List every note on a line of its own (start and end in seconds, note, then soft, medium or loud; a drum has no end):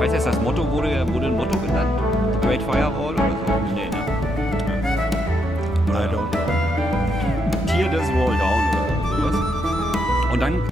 0.00 0.42 D2 medium
0.00 0.15 E3 medium
0.00 0.16 A3 loud
0.00 0.15 E4 medium
0.00 0.15 E5 medium
0.00 high conga soft
0.18 0.42 A3 medium
0.18 0.34 B3 medium
0.18 0.43 A4 medium
0.18 0.43 D5 medium
0.18 high conga soft
0.33 0.40 C#4 medium
0.33 high conga medium
0.48 0.76 A1 medium
0.48 0.72 E3 medium
0.48 0.90 D4 medium
0.48 0.72 E4 medium
0.48 0.73 E5 medium
0.48 high conga soft
0.63 high conga soft
0.77 0.92 F#1 medium
0.77 1.02 E3 medium
0.77 1.02 E4 medium
0.77 1.02 E5 medium
0.77 high conga soft
0.93 1.62 E1 medium
0.93 high conga soft
1.08 1.32 E3 medium
1.08 1.32 E4 medium
1.08 1.33 E5 medium
1.08 high conga medium
1.23 1.37 A3 loud
1.23 high conga soft
1.38 1.62 G3 medium
1.38 1.68 G3 medium
1.38 1.62 G4 medium
1.38 1.63 B4 medium
1.38 high conga soft
1.53 high conga medium
1.67 2.09 B1 medium
1.67 1.92 E3 medium
1.67 1.96 B3 loud
1.67 1.92 E4 medium
1.67 1.92 E5 medium
1.67 high conga soft
1.67 low conga medium
1.83 high conga soft
1.97 2.22 G3 medium
1.97 2.26 A3 loud
1.97 2.22 G4 medium
1.97 2.22 B4 medium
1.97 high conga soft
2.13 2.41 A1 medium
2.13 high conga medium
2.28 2.40 A3 medium
2.28 2.42 A3 medium
2.28 2.40 A4 medium
2.28 2.40 C#5 medium
2.42 2.54 A1 medium
2.42 2.50 E3 loud
2.42 2.50 A3 medium
2.42 2.52 C#4 loud
2.42 2.50 C#4 loud
2.42 2.52 E4 loud
2.42 2.52 A4 loud
2.42 high conga loud
2.72 2.84 A1 loud
2.72 2.80 E3 medium
2.72 2.80 A3 medium
2.72 2.82 C#4 loud
2.72 2.80 C#4 medium
2.72 2.82 E4 loud
2.72 2.82 A4 loud
2.72 high conga loud
3.17 3.29 A1 loud
3.17 3.25 E3 loud
3.17 3.25 A3 loud
3.17 3.27 C#4 medium
3.17 3.25 C#4 loud
3.17 3.27 E4 loud
3.17 3.27 A4 medium
3.17 high conga loud
3.47 3.59 A1 loud
3.47 3.55 E3 medium
3.47 3.55 A3 loud
3.47 3.54 C#4 loud
3.47 3.57 C#4 loud
3.47 3.57 E4 loud
3.47 3.57 A4 medium
3.47 high conga loud
3.63 high conga soft
3.77 3.90 A3 medium
3.77 3.90 A4 medium
3.77 3.91 A5 medium
3.77 high conga soft
3.92 4.05 D4 medium
3.92 4.05 D5 medium
3.92 4.09 F#5 medium
3.92 4.05 D6 medium
3.92 high conga medium
4.07 4.50 A1 medium
4.07 4.32 A3 medium
4.07 4.32 A4 medium
4.07 4.21 E5 medium
4.07 4.32 A5 medium
4.07 high conga soft
4.07 low conga medium
4.22 4.38 D5 medium
4.22 high conga soft
4.22 low conga medium
4.37 4.50 D3 medium
4.37 4.50 D4 medium
4.37 4.50 D5 medium
4.37 4.54 F#5 medium
4.37 high conga soft
4.52 5.22 A1 medium
4.52 4.77 A3 medium
4.52 4.78 A4 medium
4.52 4.69 E5 medium
4.52 4.78 A5 medium
4.52 high conga medium
4.67 4.82 D5 medium
4.67 high conga medium
4.82 4.95 C#3 medium
4.82 4.95 C#4 medium
4.82 4.95 C#5 medium
4.82 4.97 F#5 loud
4.82 high conga soft
4.97 5.22 E3 medium
4.97 5.22 E4 medium
4.97 5.11 E5 medium
4.97 5.23 E5 medium
4.97 high conga soft
5.12 5.29 E5 medium
5.12 high conga medium
5.27 5.69 E2 loud
5.27 5.39 G3 medium
5.27 5.40 G4 medium
5.27 5.42 A4 medium
5.27 5.40 G5 medium
5.27 high conga soft
5.42 5.55 C#4 medium
5.42 5.55 C#5 medium
5.42 5.55 C#6 medium
5.42 high conga soft
5.57 5.82 G3 medium
5.57 5.82 G4 medium
5.57 5.83 G5 medium
5.57 high conga soft
5.73 6.43 E2 medium
5.73 high conga soft
5.87 6.12 D4 medium
5.87 6.12 D5 medium
5.87 6.13 D6 medium
5.87 high conga medium
6.03 high conga soft
6.17 6.30 B3 medium
6.17 6.30 B4 medium
6.17 6.30 B5 medium
6.17 high conga soft
6.32 6.45 D4 medium
6.32 6.45 D5 medium
6.32 6.47 E5 loud
6.32 6.45 D6 medium
6.32 high conga medium
6.47 6.90 E2 medium
6.47 6.72 B3 medium
6.47 6.72 B4 medium
6.47 6.80 F5 medium
6.47 6.72 B5 medium
6.47 high conga soft
6.47 low conga medium
6.63 high conga soft
6.77 6.90 D3 medium
6.77 6.90 D4 medium
6.77 6.90 D5 medium
6.77 7.07 G5 medium
6.77 high conga soft
6.92 7.63 A1 medium
6.92 7.17 B3 medium
6.92 7.17 B4 medium
6.92 7.17 B5 medium
6.92 high conga medium
7.08 7.37 G5 medium
7.08 high conga medium
7.22 7.35 C#3 medium
7.22 7.35 C#4 medium
7.22 7.35 C#5 medium
7.22 high conga soft
7.37 7.62 E3 medium
7.37 7.62 E4 medium
7.37 7.62 E5 medium
7.37 high conga soft
7.53 high conga loud
7.67 8.10 E2 medium
7.67 7.80 G3 medium
7.67 7.80 G4 medium
7.67 7.85 F5 loud
7.67 7.80 G5 medium
7.67 high conga soft
7.82 7.95 C#4 medium
7.82 7.95 C#5 medium
7.82 7.98 G5 medium
7.82 7.95 C#6 medium
7.82 high conga soft
7.97 8.22 G3 medium
7.97 8.23 G4 medium
7.97 8.23 G5 medium
7.97 8.27 A5 medium
7.97 high conga soft
8.12 8.83 D2 medium
8.12 high conga soft
8.27 8.52 D4 medium
8.27 8.53 D5 medium
8.27 8.86 A5 loud
8.27 8.52 D6 medium
8.27 high conga medium
8.42 high conga soft
8.58 8.70 A3 medium
8.58 8.71 A4 medium
8.58 8.71 A5 medium
8.58 high conga soft
8.73 8.85 D4 medium
8.73 8.85 D5 medium
8.73 8.86 D6 medium
8.73 high conga medium
8.87 9.30 A1 medium
8.87 9.12 A3 medium
8.87 9.12 A4 medium
8.87 9.12 A5 medium
8.87 high conga soft
8.87 low conga medium
9.03 9.14 D6 medium
9.03 high conga soft
9.12 9.25 E6 medium
9.18 9.30 D3 medium
9.18 9.30 D4 medium
9.18 9.31 D5 medium
9.18 high conga soft
9.24 9.32 D6 medium
9.32 10.03 E1 loud
9.32 9.58 A3 medium
9.32 9.58 A4 medium
9.32 9.58 A5 medium
9.32 9.44 D6 medium
9.32 high conga medium
9.42 9.54 E6 medium
9.53 9.63 D6 medium
9.63 9.76 E3 medium
9.63 9.76 E4 medium
9.63 9.76 E5 medium
9.63 9.74 D6 loud
9.63 high conga soft
9.73 9.84 E6 medium
9.78 10.03 G#3 medium
9.78 10.03 G#4 medium
9.78 10.03 G#5 medium
9.78 high conga soft
9.83 9.96 D6 loud
9.94 10.23 B5 loud
9.94 high conga medium
10.08 10.50 B1 loud
10.08 10.21 B3 medium
10.08 10.21 B4 medium
10.08 10.21 B5 medium
10.08 high conga soft
10.23 10.36 E4 medium
10.23 10.36 E5 medium
10.23 10.36 E6 medium
10.23 high conga soft
10.38 10.63 B3 medium
10.38 10.63 B4 medium
10.38 10.63 B5 medium
10.38 high conga soft
10.54 10.70 A1 loud
10.54 high conga soft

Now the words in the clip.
weiß jetzt, das Motto wurde, ja- wurde ein Motto genannt? The Great Firewall oder so? Nee, ne? Ja. I don't know. Tear this wall down oder sowas. Und dann